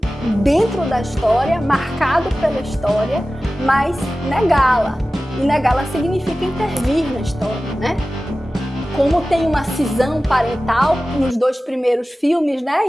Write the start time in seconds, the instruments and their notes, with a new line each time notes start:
0.03 fingered electric bass D1, overdriven electric guitar D2 A2 D3, tonewheel organ D4 A4 F#5, kick, open hi-hat
0.31 fingered electric bass D1, overdriven electric guitar D2 A2, open hi-hat
0.46 kick
0.59 fingered electric bass C2, overdriven electric guitar C3 G3 C4, snare, open hi-hat
0.88 fingered electric bass D1, overdriven electric guitar D2 A2, open hi-hat
1.17 fingered electric bass G1, overdriven electric guitar G2 D3 G3, kick, open hi-hat
1.45 fingered electric bass D1, overdriven electric guitar D2 A2, open hi-hat
1.60 snare
1.73 fingered electric bass F1, overdriven electric guitar F2 C3 F3, tonewheel organ C4 F4 F5, snare, open hi-hat
2.02 open hi-hat
2.30 fingered electric bass D1, overdriven electric guitar D2 A2 D3, tonewheel organ D4 A4 F#5, kick, open hi-hat
2.57 fingered electric bass D1, overdriven electric guitar D2 A2, open hi-hat
2.74 kick
2.86 fingered electric bass C2, overdriven electric guitar C3 G3 C4, snare, open hi-hat
3.15 fingered electric bass D1, overdriven electric guitar D2 A2, open hi-hat
3.43 fingered electric bass G1, overdriven electric guitar G2 D3 G3, kick, open hi-hat
3.71 fingered electric bass D1, overdriven electric guitar D2 A2, open hi-hat
3.98 fingered electric bass F1, overdriven electric guitar F2 C3 F3, open hi-hat
4.02 tonewheel organ C4 F4 F5, snare
4.31 open hi-hat
4.56 fingered electric bass D1, overdriven electric guitar D2 A2 D3, tonewheel organ D#4 A#4 G5, kick, open hi-hat
4.76 tonewheel organ D4 A4 F#5
4.85 fingered electric bass D1, overdriven electric guitar D2 A2, open hi-hat
5.00 kick
5.13 fingered electric bass C2, overdriven electric guitar C3 G3 C4, snare, open hi-hat
5.42 fingered electric bass D1, overdriven electric guitar D2 A2, open hi-hat
5.69 fingered electric bass G1, overdriven electric guitar G2 D3 G3, kick, open hi-hat
5.98 fingered electric bass D1, overdriven electric guitar D2 A2, open hi-hat
6.26 fingered electric bass F1, overdriven electric guitar F2 C3 F3, tonewheel organ C4 F4 F5, snare, open hi-hat
6.56 open hi-hat
6.84 fingered electric bass D1, overdriven electric guitar D2 A2 D3, tonewheel organ D4 A4 F#5, kick, open hi-hat
7.13 fingered electric bass D1, overdriven electric guitar D2 A2, open hi-hat
7.27 kick
7.41 fingered electric bass C2, overdriven electric guitar C3 G3 C4, snare, open hi-hat
7.70 fingered electric bass D1, overdriven electric guitar D2 A2, open hi-hat
7.98 fingered electric bass G1, overdriven electric guitar G2 D3 G3, kick, open hi-hat
8.26 fingered electric bass D1, overdriven electric guitar D2 A2, open hi-hat
8.54 fingered electric bass C2, overdriven electric guitar C3 G3 C4, snare, open hi-hat
8.82 fingered electric bass G1, overdriven electric guitar G2 D3 G3, open hi-hat
9.10 fingered electric bass D1, overdriven electric guitar D2 A2 D3, tonewheel organ A4 D5 F#5, kick, open hi-hat
9.39 fingered electric bass D1, overdriven electric guitar D2 A2, open hi-hat
9.53 kick
9.67 fingered electric bass C2, overdriven electric guitar C3 G3 C4, snare, open hi-hat
9.96 fingered electric bass D1, overdriven electric guitar D2 A2, open hi-hat
10.24 fingered electric bass G1, overdriven electric guitar G2 D3 G3, kick, open hi-hat
10.53 fingered electric bass D1, overdriven electric guitar D2 A2, open hi-hat
10.81 fingered electric bass F1, overdriven electric guitar F2 C3 F3, tonewheel organ C4 F4 F5, snare, open hi-hat
11.10 open hi-hat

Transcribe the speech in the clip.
dentro da história, marcado pela história, mas negá-la. E negá-la significa intervir na história, né? Como tem uma cisão parental nos dois primeiros filmes, né?